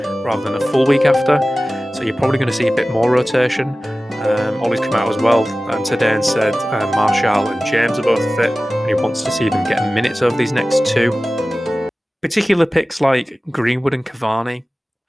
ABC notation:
X:1
M:2/4
L:1/16
Q:1/4=111
K:G
V:1 name="Bouzouki"
d2 B d c/2 d/2 c c2 | g2 e f e2 e2 | d2 B c B2 B A | G4 A2 B c |
B2 c e d/2 c/2 d c e | c2 B A c2 d e | d2 e g f2 e g | e2 d c B2 c d |
c2 d2 e2 f g | f2 g2 A2 B c | B2 c e B c A2 |]
V:2 name="Mandolin"
z8 | z8 | z8 | z4 F2 G A |
G2 A c G/2 A/2 B A c | G2 G F G2 B c | G2 c e c2 c e | A2 B A F2 A B |
A2 B2 c2 d e | d2 e2 D2 G A | E2 A c E A F2 |]
V:3 name="Steel-string acoustic guitar"
G,,2 [B,DG]2 D,2 [B,DG]2 | C,2 [CEG]2 G,,2 [CEG]2 | A,,2 [A,^CE]2 E,,2 [A,CE]2 | D,2 [A,Df]2 A,,2 [A,DF]2 |
C,2 [CEG]2 G,,2 [CEG]2 | G,,2 [B,DG]2 D,2 [B,DG]2 | C,2 [CEG]2 G,,2 [CEG]2 | D,2 [A,DF]2 A,,2 [A,DF]2 |
A,,2 [A,CE]2 E,,2 [A,CE]2 | G,,2 [A,DG]2 D,2 [A,DG]2 | A,,2 [A,CE]2 E,,2 [A,CE]2 |]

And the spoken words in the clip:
rather than a full week after, so you're probably going to see a bit more rotation. Um, Ole's come out as well um, today and said uh, Martial and James are both fit, and he wants to see them get minutes over these next two particular picks like Greenwood and Cavani.